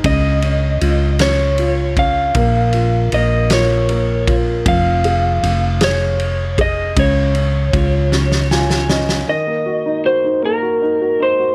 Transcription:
<<
  \new Staff \with { instrumentName = "Electric slide guitar" } { \time 6/8 \key des \major \tempo 4. = 52 ees''4. des''4 f''8~ | f''4 ees''8 des''4 r8 | f''4. des''4 ees''8 | des''2~ des''8 r8 |
ees''4 c''8 bes'4 c''8 | }
  \new Staff \with { instrumentName = "Upright piano" } { \time 6/8 \key des \major des8 des'8 f'8 des'8 f'8 des'8 | bes8 f'8 bes8 f'8 bes8 f'8 | f8 aes'4 aes'4 aes'8 | des8 des'8 f'8 des'8 <f' aes''>8 <des' ees''>8 |
ees16 bes16 ges'16 ees'16 ges'16 ees'16 bes16 ges'16 ees'16 ges'16 ees'16 ges'16 | }
  \new Staff \with { instrumentName = "Fingered electric bass" } { \clef bass \time 6/8 \key des \major des,4 des,2 | bes,,4 bes,,2 | f,,4 f,,2 | des,4 des,2 |
r2. | }
  \new DrumStaff \with { instrumentName = "Drums" } \drummode { \time 6/8 <bd cymr>8 cymr8 cymr8 <cymr sn>8 cymr8 <bd cymr>8 | <bd cymr>8 cymr8 cymr8 <cymr sn>8 cymr8 <bd cymr>8 | <bd cymr>8 cymr8 cymr8 <cymr sn>8 cymr8 <bd cymr>8 | <bd cymr>8 cymr8 <bd cymr>8 sn16 sn16 sn16 sn16 sn16 sn16 |
r4. r4. | }
>>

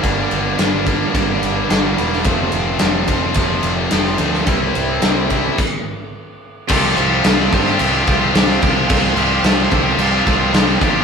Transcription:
<<
  \new Staff \with { instrumentName = "String section" } { \time 4/4 \key c \dorian \tempo 4 = 108 r1 | r1 | r1 | <g' c'' f'' c'''>1~ |
<g' c'' f'' c'''>1 | }
  \new Staff \with { instrumentName = "Distorted electric guitar" } { \time 4/4 \key c \dorian <g, d g bes d'>4 <g, d g bes d'>8 <g, d g bes d'>8 <g, d g bes d'>4 <g, d g bes d'>8 <g, d g bes d'>8 | <f, c f a c'>4 <f, c f a c'>8 <f, c f a c'>8 <f, c f a c'>4 <f, c f a c'>8 <f, c f a c'>8 | <c g c' e'>4 <c g c' e'>8 <c g c' e'>8 r2 | <c f c' f' g'>8 <f c' f' g'>16 <c' f' g'>8. <f c' f' g'>16 <c' f' g'>16 <c f c' f' g'>16 <c' f' g'>16 <f c' f' g'>16 <c' f' g'>16 <c f c' f' g'>8 <f c' f' g'>16 <c' f' g'>16 |
<c f c' f' g'>8 <f c' f' g'>16 <c' f' g'>8. <f c' f' g'>16 <c' f' g'>16 <c f c' f' g'>16 <c' f' g'>16 <f c' f' g'>16 <c' f' g'>16 <c f c' f' g'>8 <f c' f' g'>16 <c' f' g'>16 | }
  \new Staff \with { instrumentName = "Overdriven electric guitar" } { \time 4/4 \key c \dorian <g, d g>4 <g, d g>8 <g, d g>8 <g, d g>4 <g, d g>8 <g, d g>8 | <f, c f>4 <f, c f>8 <f, c f>8 <f, c f>4 <f, c f>8 <f, c f>8 | <c g c'>4 <c g c'>8 <c g c'>8 r2 | <c f c' f' g'>8 <f c' f' g'>16 <c' f' g'>16 <c f c' f' g'>8 <f c' f' g'>16 <c' f' g'>8 <c' f' g'>16 <f c' f' g'>16 <c' f' g'>8 <c f c' f' g'>16 <f c' f' g'>16 <c' f' g'>16 |
<c f c' f' g'>8 <f c' f' g'>16 <c' f' g'>16 <c f c' f' g'>8 <f c' f' g'>16 <c' f' g'>8 <c' f' g'>16 <f c' f' g'>16 <c' f' g'>8 <c f c' f' g'>16 <f c' f' g'>16 <c' f' g'>16 | }
  \new Staff \with { instrumentName = "Picked electric bass" } { \clef bass \time 4/4 \key c \dorian g,,8 g,,8 g,,4 g,,8 g,,8 g,,8 e,,8 | f,,8 f,,8 f,,8 f,,8 f,,8 f,,8 f,,8 d,8 | c,8 c,8 c,4 r2 | c,8 c,8 c,8 g,8 c,8 c,8 c,8 c,8 |
c,8 c,8 c,8 c,8 c,8 c,8 c,8 a,,8 | }
  \new DrumStaff \with { instrumentName = "Drums" } \drummode { \time 4/4 <bd cymr>8 cymr8 <cymr sn>8 <bd cymr>8 <bd cymr>8 cymr8 <cymr sn>8 cymr16 sn16 | <bd cymr>8 cymr8 <cymr sn>8 <bd cymr>8 <bd cymr>8 cymr8 <cymr sn>16 sn16 cymr16 sn16 | <bd cymr>8 cymr8 <cymr sn>8 <bd cymr>8 <cymc bd>4 r4 | <cymc bd>8 cymc8 <cymc sn>8 <cymc bd>16 sn16 cymc8 <cymc bd>8 <cymc sn>16 sn16 <cymc bd>8 |
<cymc bd>8 cymc8 <cymc sn>8 <cymc bd>8 cymc8 <cymc bd>8 <cymc sn>16 sn16 <cymc bd>8 | }
>>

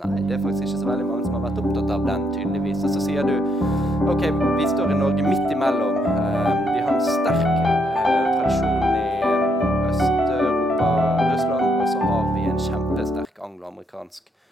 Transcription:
\new Staff \with { instrumentName = "Grand piano" } { \time 3/4 \key g \major \tempo 4 = 149 << { r2. | r2. | r2. | r2 d''8 e''8 |
d''4 fis''8 e''8 d''8. ees''16 | e''8. d''16 g''8 fis''8 e''8 d''8 | e''8 fis''8 g''8. a''16 g''8 fis''8 | e''8 fis''8 g''4 d''8 e''8 |
d''4 fis''8 e''8 d''8. e''16 | fis''8 e''8 g''8 e''8 fis''8 g''8 | a''2. | } \\ { <g,, g,>4 <d' g'>4 <b d' g'>4 | <d,, d,>4 <d' g'>4 <b d' g'>4 | <g,, g,>4 <d' g'>4 <b d' g'>4 | <d,, d,>4 <d' g'>4 <b d' g'>4 |
<g,, g,>4 <d' g'>4 <b d' g'>4 | <d,, d,>4 <d' g'>4 <b d' g'>4 | <e,, e,>4 <e' g'>4 <c' e' g'>4 | <c,, c,>4 <e' g'>4 <b e' g'>4 |
<d,, d,>4 <d' fis'>4 <a d' fis'>4 | <e,, e,>4 <b g'>4 <g b g'>4 | <d,, d,>4 <d' fis'>4 <a d' fis'>4 | } >> }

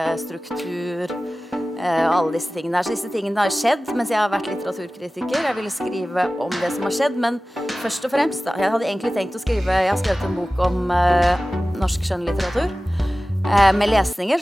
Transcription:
<<
  \new Staff \with { instrumentName = "Synth pluck" } { \time 4/4 \key b \minor \tempo 4 = 102 <b d' a'>8 r16 <b d' a'>8 r8 <b d' a'>8 r16 <b d' a'>8 r16 <b d' a'>16 <d' e' fis' g'>8~ | <d' e' fis' g'>8 r16 <d' e' fis' g'>8 r8 <d' e' fis' g'>8 r16 <d' e' fis' g'>8 r16 <d' e' fis' g'>16 <b d' a'>8~ | <b d' a'>8 r16 <b d' e'>8 r8 <b d' fis'>8 r16 <b d' a'>8 r16 <b d' a'>16 <b d' g' a'>8~ | <b d' g' a'>8 r16 <b d' g' a'>8 r8 <b d' g' a'>8 r16 <b d' g' a'>8 r16 <b d' g' a'>8 r16 |
<b d' a'>8 r16 <b d' b'>16 r16 <b d' e'>8 r16 <b d' b'>8 r16 <b d' fis'>16 r16 <b d' a'>16 <g d' fis'>8~ | <g d' fis'>8 r16 <g d' g'>16 r16 <g d' fis'>8 r16 <g d' fis'>8 r16 <g d' fis'>16 r16 <g d' fis'>16 <b d' a'>8 | }
  \new Staff \with { instrumentName = "Sub bass" } { \clef bass \time 4/4 \key b \minor r1 | r1 | r1 | r1 |
b,,8. fis,4 b,,8 r16 d,4 e,8 | e,8. b,,4 e,8 r16 fis,4 b,,8 | }
  \new DrumStaff \with { instrumentName = "Drums" } \drummode { \time 4/4 r4 r4 r4 r4 | r4 r4 r4 r4 | r4 <hc sn>4 r4 <hc sn>4 | r4 <hc sn>4 r4 r4 |
<cymc bd>4 <hc bd sn>4 bd4 <hc bd sn>4 | bd4 <hc bd sn>4 bd4 <hc bd sn>4 | }
>>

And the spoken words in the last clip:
struktur Uh, alle disse tingene her. Så disse tingene har skjedd mens jeg har vært litteraturkritiker. Jeg ville skrive om det som har skjedd, men først og fremst da, Jeg hadde egentlig tenkt å skrive Jeg har skrevet en bok om uh, norsk skjønnlitteratur uh, med lesninger.